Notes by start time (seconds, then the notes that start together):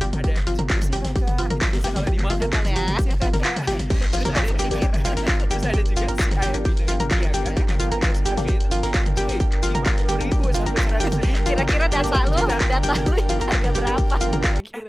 0.01 G1 G4, closed hi-hat, open hi-hat
0.13 G1, closed hi-hat, mid tom
0.24 G4, kick, closed hi-hat
0.36 snare, clap, closed hi-hat, mid tom
0.47 G1 F4, closed hi-hat, open hi-hat
0.59 G1 A#4, closed hi-hat, mid tom
0.69 F4, kick, snare, clap, closed hi-hat
0.82 closed hi-hat, mid tom
0.92 G1 G4, closed hi-hat, open hi-hat
1.05 G1, snare, closed hi-hat, mid tom
1.16 G4, kick, closed hi-hat
1.27 closed hi-hat, mid tom
1.38 G1 F4, open hi-hat
1.50 G1 A#4, closed hi-hat, mid tom
1.61 F4, kick, snare, clap, closed hi-hat
1.73 snare, closed hi-hat, mid tom
1.84 G1 G4, snare, closed hi-hat, open hi-hat
1.96 G1, snare, closed hi-hat, mid tom
2.07 G4, kick, closed hi-hat
2.19 clap, closed hi-hat, mid tom
2.30 G1 F4, closed hi-hat, open hi-hat
2.42 G1 A#4, closed hi-hat, mid tom
2.53 F4, kick, snare, clap, closed hi-hat
2.65 snare, closed hi-hat, mid tom
2.76 G1 G4, snare, closed hi-hat, open hi-hat
2.88 G1, closed hi-hat, mid tom
2.99 G4, kick, closed hi-hat, open hi-hat
3.11 closed hi-hat, mid tom
3.22 G1 F4, kick, closed hi-hat, open hi-hat
3.33 G1 A#4, snare, closed hi-hat, mid tom
3.45 F4, clap, closed hi-hat
3.56 closed hi-hat, mid tom
3.67 G1 G4, snare, open hi-hat
3.79 G1, closed hi-hat, mid tom
3.90 G2 D3 D4 G4, kick, closed hi-hat, crash, impact, shaker
4.02 snare, clap, closed hi-hat, shaker
4.13 G1 F4, closed hi-hat, open hi-hat, shaker
4.25 G1 A#4, closed hi-hat, mid tom, shaker
4.36 F4 G5, kick, snare, clap, closed hi-hat, shaker
4.44 A#4
4.48 closed hi-hat, shaker
4.58 G1 G4, closed hi-hat, open hi-hat, shaker
4.71 G1 A#3 D4 G4, snare, closed hi-hat, shaker
4.81 G4, kick, closed hi-hat, shaker
4.94 closed hi-hat, mid tom, shaker
5.05 G1 F4, closed hi-hat, open hi-hat, shaker
5.17 G1 A#4, snare, closed hi-hat, shaker
5.28 F4, kick, snare, clap, closed hi-hat, shaker
5.40 closed hi-hat, shaker
5.51 G1 G4, closed hi-hat, open hi-hat, shaker
5.63 G1, snare, closed hi-hat, mid tom, shaker
5.74 G4, kick, closed hi-hat, shaker
5.86 closed hi-hat, shaker
5.96 G1 F4, closed hi-hat, open hi-hat, shaker
6.08 G1 A#4, closed hi-hat, shaker
6.19 F4, kick, snare, clap, closed hi-hat, shaker
6.31 snare, closed hi-hat, mid tom, shaker
6.42 G1 G4, snare, closed hi-hat, open hi-hat, shaker
6.54 G1 A#3 D4 G4, closed hi-hat, shaker
6.65 G4, kick, closed hi-hat, open hi-hat, shaker
6.77 closed hi-hat, shaker
6.88 G1 F4, closed hi-hat, open hi-hat, shaker
7.00 G1 A#4, closed hi-hat, mid tom, shaker
7.10 F4, kick, snare, clap, closed hi-hat, shaker
7.23 closed hi-hat, shaker
7.34 G1 G4, closed hi-hat, open hi-hat, shaker
7.46 G1, closed hi-hat, shaker
7.57 G4, kick, closed hi-hat, shaker
7.68 snare, clap, closed hi-hat, mid tom, shaker
7.79 G1 F4, closed hi-hat, open hi-hat, shaker
7.92 G1 A#4, closed hi-hat, shaker
8.02 F4, kick, snare, clap, closed hi-hat, shaker
8.14 closed hi-hat, shaker
8.25 G1 G4, closed hi-hat, open hi-hat, shaker
8.37 G1 A#3 D4 G4, snare, closed hi-hat, mid tom, shaker
8.47 G4, kick, closed hi-hat, shaker
8.60 closed hi-hat, shaker
8.71 G1 F4, closed hi-hat, open hi-hat, shaker
8.83 G1 A#4, snare, closed hi-hat, shaker
8.94 F4, kick, snare, clap, closed hi-hat, shaker
9.06 closed hi-hat, mid tom, shaker
9.17 G1 G4, closed hi-hat, open hi-hat, shaker
9.29 G1, snare, closed hi-hat, shaker
9.40 G4, kick, closed hi-hat, shaker
9.52 clap, closed hi-hat, shaker
9.62 G1 F4, closed hi-hat, open hi-hat, shaker
9.75 G1 A#4, closed hi-hat, mid tom, shaker
9.85 F4, kick, snare, clap, closed hi-hat, shaker
9.98 snare, closed hi-hat, shaker
10.09 G1 G4, snare, closed hi-hat, open hi-hat, shaker
10.21 G1 A#3 D4 G4, closed hi-hat, shaker
10.32 G4, kick, closed hi-hat, open hi-hat, shaker
10.43 closed hi-hat, mid tom, shaker
10.54 G1 F4, closed hi-hat, open hi-hat, shaker
10.66 G1 A#4, closed hi-hat, shaker
10.77 F4, kick, snare, clap, closed hi-hat, shaker
10.89 closed hi-hat, shaker
11.00 G1 G4, closed hi-hat, open hi-hat, shaker
11.12 G1, closed hi-hat, mid tom, shaker
11.23 G4, kick, closed hi-hat, shaker
11.35 snare, clap, closed hi-hat, shaker
11.46 G1 F4, closed hi-hat, open hi-hat, shaker
11.58 G1 A#4, closed hi-hat, mid tom, shaker
11.69 F4, kick, snare, clap, closed hi-hat, shaker
11.81 closed hi-hat, shaker
11.92 G1 G4, closed hi-hat, open hi-hat, shaker
12.04 G1 A#3 D4 G4, snare, closed hi-hat, shaker
12.15 G4, kick, closed hi-hat, shaker
12.27 closed hi-hat, mid tom, shaker
12.37 G1 F4, closed hi-hat, open hi-hat, shaker
12.50 G1 A#4, snare, closed hi-hat, shaker
12.61 F4, kick, snare, clap, closed hi-hat, shaker
12.72 closed hi-hat, shaker
12.83 G1 G4, closed hi-hat, open hi-hat, shaker
12.95 G1, snare, closed hi-hat, mid tom, shaker
13.06 G4, kick, closed hi-hat, shaker
13.18 closed hi-hat, shaker
13.29 G1 F4, closed hi-hat, open hi-hat, shaker
13.41 G1 A#4, closed hi-hat, shaker
13.52 F4, kick, snare, clap, closed hi-hat, shaker
13.64 snare, closed hi-hat, mid tom, shaker
13.74 G1 G4, snare, closed hi-hat, open hi-hat, shaker
13.87 G1 A#3 D4 G4, closed hi-hat, shaker
13.98 G4, kick, closed hi-hat, open hi-hat, shaker
14.10 closed hi-hat, shaker
14.21 G1 F4, closed hi-hat, open hi-hat, shaker
14.33 G1 A#4, closed hi-hat, mid tom, shaker
14.44 F4, kick, snare, clap, closed hi-hat, shaker
14.56 closed hi-hat, shaker